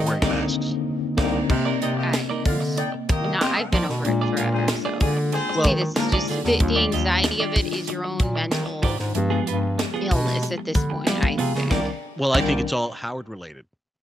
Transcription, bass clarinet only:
0, 0, Header, 1, 2, 480
1, 0, Start_track
1, 0, Key_signature, -3, "minor"
1, 0, Tempo, 638094
1, 1125, Time_signature, 4, 2, 24, 8
1, 10197, End_track
2, 0, Start_track
2, 0, Title_t, "Bass clarinet"
2, 0, Program_c, 0, 71
2, 0, Note_on_c, 0, 51, 99
2, 115, Note_off_c, 0, 51, 0
2, 166, Note_on_c, 0, 36, 93
2, 329, Note_off_c, 0, 36, 0
2, 887, Note_on_c, 0, 36, 97
2, 1050, Note_off_c, 0, 36, 0
2, 1125, Note_on_c, 0, 48, 113
2, 1314, Note_off_c, 0, 48, 0
2, 1368, Note_on_c, 0, 48, 95
2, 1650, Note_off_c, 0, 48, 0
2, 1847, Note_on_c, 0, 50, 95
2, 2129, Note_off_c, 0, 50, 0
2, 2328, Note_on_c, 0, 51, 84
2, 2516, Note_off_c, 0, 51, 0
2, 2566, Note_on_c, 0, 60, 103
2, 2660, Note_off_c, 0, 60, 0
2, 2801, Note_on_c, 0, 53, 93
2, 2897, Note_off_c, 0, 53, 0
2, 2929, Note_on_c, 0, 47, 87
2, 3022, Note_off_c, 0, 47, 0
2, 3047, Note_on_c, 0, 46, 107
2, 3235, Note_off_c, 0, 46, 0
2, 3284, Note_on_c, 0, 46, 101
2, 3568, Note_off_c, 0, 46, 0
2, 3769, Note_on_c, 0, 50, 106
2, 4051, Note_off_c, 0, 50, 0
2, 4246, Note_on_c, 0, 51, 92
2, 4434, Note_off_c, 0, 51, 0
2, 4489, Note_on_c, 0, 58, 99
2, 4582, Note_off_c, 0, 58, 0
2, 4728, Note_on_c, 0, 50, 91
2, 4821, Note_off_c, 0, 50, 0
2, 4849, Note_on_c, 0, 40, 90
2, 4942, Note_off_c, 0, 40, 0
2, 4967, Note_on_c, 0, 39, 108
2, 5155, Note_off_c, 0, 39, 0
2, 5209, Note_on_c, 0, 39, 99
2, 5490, Note_off_c, 0, 39, 0
2, 6165, Note_on_c, 0, 46, 97
2, 6354, Note_off_c, 0, 46, 0
2, 6401, Note_on_c, 0, 51, 103
2, 6497, Note_off_c, 0, 51, 0
2, 6641, Note_on_c, 0, 44, 92
2, 6737, Note_off_c, 0, 44, 0
2, 6764, Note_on_c, 0, 44, 90
2, 6858, Note_off_c, 0, 44, 0
2, 6882, Note_on_c, 0, 43, 104
2, 7072, Note_off_c, 0, 43, 0
2, 7124, Note_on_c, 0, 43, 92
2, 7407, Note_off_c, 0, 43, 0
2, 7607, Note_on_c, 0, 47, 104
2, 7889, Note_off_c, 0, 47, 0
2, 8088, Note_on_c, 0, 50, 83
2, 8275, Note_off_c, 0, 50, 0
2, 8325, Note_on_c, 0, 55, 89
2, 8419, Note_off_c, 0, 55, 0
2, 8563, Note_on_c, 0, 48, 89
2, 8657, Note_off_c, 0, 48, 0
2, 8687, Note_on_c, 0, 49, 91
2, 8780, Note_off_c, 0, 49, 0
2, 8808, Note_on_c, 0, 36, 89
2, 8940, Note_off_c, 0, 36, 0
2, 9289, Note_on_c, 0, 36, 95
2, 9509, Note_off_c, 0, 36, 0
2, 10197, End_track
0, 0, End_of_file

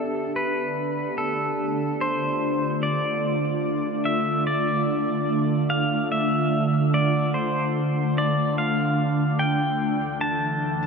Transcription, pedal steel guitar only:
0, 0, Header, 1, 2, 480
1, 0, Start_track
1, 0, Tempo, 821918
1, 1173, Time_signature, 3, 2, 24, 8
1, 6346, End_track
2, 0, Start_track
2, 0, Title_t, "Pedal steel guitar"
2, 0, Program_c, 0, 26
2, 0, Note_on_c, 0, 69, 69
2, 209, Note_off_c, 0, 69, 0
2, 211, Note_on_c, 0, 71, 74
2, 686, Note_off_c, 0, 71, 0
2, 688, Note_on_c, 0, 69, 68
2, 1176, Note_on_c, 0, 72, 86
2, 1185, Note_off_c, 0, 69, 0
2, 1652, Note_on_c, 0, 74, 82
2, 1669, Note_off_c, 0, 72, 0
2, 2368, Note_on_c, 0, 76, 74
2, 2394, Note_off_c, 0, 74, 0
2, 2607, Note_off_c, 0, 76, 0
2, 2609, Note_on_c, 0, 74, 76
2, 3326, Note_off_c, 0, 74, 0
2, 3328, Note_on_c, 0, 77, 84
2, 3570, Note_off_c, 0, 77, 0
2, 3572, Note_on_c, 0, 76, 85
2, 4051, Note_off_c, 0, 76, 0
2, 4054, Note_on_c, 0, 74, 88
2, 4288, Note_on_c, 0, 72, 77
2, 4301, Note_off_c, 0, 74, 0
2, 4778, Note_on_c, 0, 74, 94
2, 4785, Note_off_c, 0, 72, 0
2, 5009, Note_off_c, 0, 74, 0
2, 5012, Note_on_c, 0, 77, 95
2, 5484, Note_off_c, 0, 77, 0
2, 5486, Note_on_c, 0, 79, 96
2, 5961, Note_off_c, 0, 79, 0
2, 5964, Note_on_c, 0, 81, 94
2, 6346, Note_off_c, 0, 81, 0
2, 6346, End_track
0, 0, End_of_file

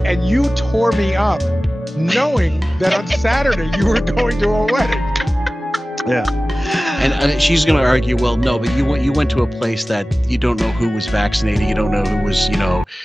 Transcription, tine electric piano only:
0, 0, Header, 1, 2, 480
1, 0, Start_track
1, 0, Tempo, 967742
1, 1895, Time_signature, 4, 2, 24, 8
1, 6369, End_track
2, 0, Start_track
2, 0, Title_t, "Tine electric piano"
2, 0, Program_c, 0, 4
2, 0, Note_on_c, 0, 47, 68
2, 0, Note_on_c, 0, 54, 61
2, 0, Note_on_c, 0, 62, 59
2, 0, Note_on_c, 0, 69, 62
2, 0, Note_on_c, 0, 73, 74
2, 63, Control_c, 0, 64, 127
2, 1869, Note_off_c, 0, 47, 0
2, 1873, Note_off_c, 0, 54, 0
2, 1877, Note_off_c, 0, 62, 0
2, 1880, Note_on_c, 0, 52, 81
2, 1882, Note_off_c, 0, 69, 0
2, 1886, Note_off_c, 0, 73, 0
2, 1886, Note_on_c, 0, 64, 75
2, 1893, Note_on_c, 0, 62, 77
2, 1900, Note_on_c, 0, 68, 74
2, 1902, Control_c, 0, 64, 0
2, 1907, Note_on_c, 0, 72, 77
2, 1915, Note_on_c, 0, 74, 91
2, 1990, Control_c, 0, 64, 127
2, 3787, Note_off_c, 0, 52, 0
2, 3791, Note_off_c, 0, 64, 0
2, 3794, Note_off_c, 0, 62, 0
2, 3798, Note_off_c, 0, 68, 0
2, 3801, Note_off_c, 0, 72, 0
2, 3802, Note_on_c, 0, 45, 64
2, 3805, Note_off_c, 0, 74, 0
2, 3811, Note_on_c, 0, 57, 63
2, 3819, Note_on_c, 0, 66, 66
2, 3822, Control_c, 0, 64, 0
2, 3828, Note_on_c, 0, 71, 60
2, 3837, Note_on_c, 0, 73, 71
2, 3909, Control_c, 0, 64, 127
2, 5709, Note_off_c, 0, 45, 0
2, 5713, Note_off_c, 0, 57, 0
2, 5717, Note_off_c, 0, 66, 0
2, 5720, Note_on_c, 0, 50, 65
2, 5721, Note_off_c, 0, 71, 0
2, 5726, Note_off_c, 0, 73, 0
2, 5729, Note_on_c, 0, 57, 62
2, 5738, Note_on_c, 0, 64, 59
2, 5741, Control_c, 0, 64, 0
2, 5747, Note_on_c, 0, 66, 60
2, 5756, Note_on_c, 0, 73, 75
2, 5827, Control_c, 0, 64, 127
2, 6369, Note_off_c, 0, 50, 0
2, 6369, Note_off_c, 0, 57, 0
2, 6369, Note_off_c, 0, 64, 0
2, 6369, Note_off_c, 0, 66, 0
2, 6369, Note_off_c, 0, 73, 0
2, 6369, End_track
0, 0, End_of_file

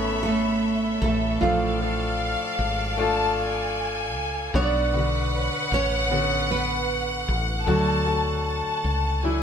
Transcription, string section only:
0, 0, Header, 1, 2, 480
1, 0, Start_track
1, 0, Tempo, 783290
1, 864, Time_signature, 4, 2, 24, 8
1, 5773, End_track
2, 0, Start_track
2, 0, Title_t, "String section"
2, 0, Program_c, 0, 48
2, 0, Note_on_c, 0, 69, 70
2, 0, Note_on_c, 0, 73, 61
2, 0, Note_on_c, 0, 76, 64
2, 0, Note_on_c, 0, 83, 78
2, 840, Note_off_c, 0, 73, 0
2, 841, Note_off_c, 0, 76, 0
2, 843, Note_off_c, 0, 83, 0
2, 865, Note_on_c, 0, 77, 72
2, 868, Note_on_c, 0, 74, 69
2, 2759, Note_off_c, 0, 69, 0
2, 2766, Note_off_c, 0, 77, 0
2, 2768, Note_off_c, 0, 74, 0
2, 2786, Note_on_c, 0, 71, 89
2, 2788, Note_on_c, 0, 78, 72
2, 4681, Note_off_c, 0, 71, 0
2, 5773, Note_off_c, 0, 78, 0
2, 5773, End_track
0, 0, End_of_file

